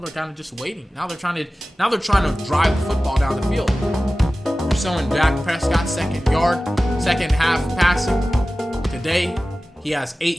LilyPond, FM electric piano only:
\new Staff \with { instrumentName = "FM electric piano" } { \time 4/4 \key g \phrygian \tempo 4 = 116 r1 | <aes f' g' ees''>8 r8 <aes f' g' ees''>8. r8 <aes f' g' ees''>8 r8 <aes f' g' ees''>8. | r8 <des' fes' ces'' ees''>8. r8 <des' fes' ces'' ees''>8 r8 <des' fes' ces'' ees''>8. r8 | <ces' aes' bes' ges''>8 r8 <ces' aes' bes' ges''>8. r8 <ces' aes' bes' ges''>8 r8 <ces' aes' bes' ges''>16 <bes g' a' f''>8~ |
<bes g' a' f''>16 r16 <bes g' a' f''>8. r8 <bes g' a' f''>8 r8 <bes g' a' c'' d''>8. r8 | }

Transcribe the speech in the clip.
they're kind of just waiting. Now they're trying to now they're trying to drive the football down the field. They're showing Dak Prescott second yard, second half passing. Today, he has eight.